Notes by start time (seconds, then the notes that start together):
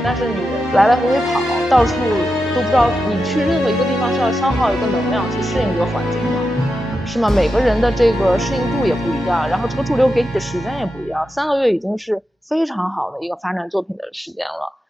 Already playing: D#2 A#3 G4 A#4 D#5
0.05 taiko
0.36 C4 C5
0.74 taiko low
1.06 F4 A#4 F5
1.42 C5
1.75 F#1 F#2 A3 C#4 D#4 F#4 B4 C#5 D#5, taiko
2.10 A4, taiko rim
2.44 G#4
2.78 F#4, taiko
3.11 C#4 A4 C#5
3.47 G#4, taiko low
3.81 F#4
4.49 A1 E3 B3 E4 B4, taiko
4.84 F#4
5.19 A3 A4
5.54 taiko
5.87 B3 E4 B4
6.22 D#4, taiko high
6.56 A3 C#4 A4, taiko mid
6.93 taiko low
7.26 A#1 C#3 A#3 C#4 F4 A#4 C#5 A#5, concert bass drum, taiko, crash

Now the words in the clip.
但是你来来回回跑，到处都不知道，你去任何一个地方是要消耗一个能量去适应这个环境的，是吗？每个人的这个适应度也不一样，然后这个驻留给你的时间也不一样。三个月已经是非常好的一个发展作品的时间了，